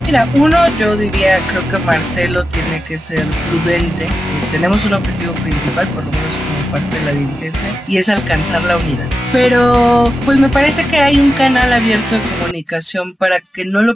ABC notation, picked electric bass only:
X:1
M:4/4
L:1/16
Q:1/4=96
K:Em
V:1 name="Picked electric bass" clef=bass
E,,, E,,, E,,, ^E,,,2 =E,,,2 E,,,3 E,,, E,,, G,,, E,,,2 z | B,,,, z3 B,,,, D,,,3 B,,,,2 F,,,3 B,,,, B,,,, B,,,, | B,,,, B,,,, B,,,, C,,,2 B,,,,2 B,,,,3 B,,,, B,,,, D,,, B,,,,2 z | E,,, z3 E,,, G,,,3 E,,,2 B,,,3 E,,, E,,, E,,, |
E,,, E,,, E,,, ^E,,,2 =E,,,2 E,,, A,,,2 G,,, B,,, C,,2 E,,,2 |]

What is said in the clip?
Mira, uno yo diría creo que Marcelo tiene que ser prudente. tenemos un objetivo principal, por lo menos como parte de la dirigencia, y es alcanzar la unidad. Pero pues me parece que hay un canal abierto de comunicación para que no lo